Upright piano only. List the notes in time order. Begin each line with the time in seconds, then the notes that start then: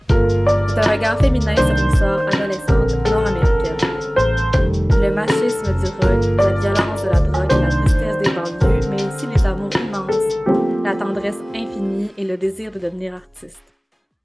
0.10 A#3 F4 A4 A#4
0.47 D5
1.57 D#3 A#3 D4 C5
2.68 D3 C4 A4 A#4
3.05 A4
3.42 A#4
4.16 C5
4.54 D#3 G3 A3 C5
4.91 A#4
5.28 A4
6.02 F3 A#3 A4 A#4
6.38 D5
7.49 D#3 A#3 D4 C5
8.61 D3 C4 A4 A#4
10.09 A4
10.46 F3 A3 A#3 C4 G4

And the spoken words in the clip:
C'est un regard féminin sur une histoire adolescente nord-américaine. Le machisme du rock, la violence de la drogue et la tristesse des banlieues, mais aussi les amours immenses, la tendresse infinie et le désir de devenir artiste.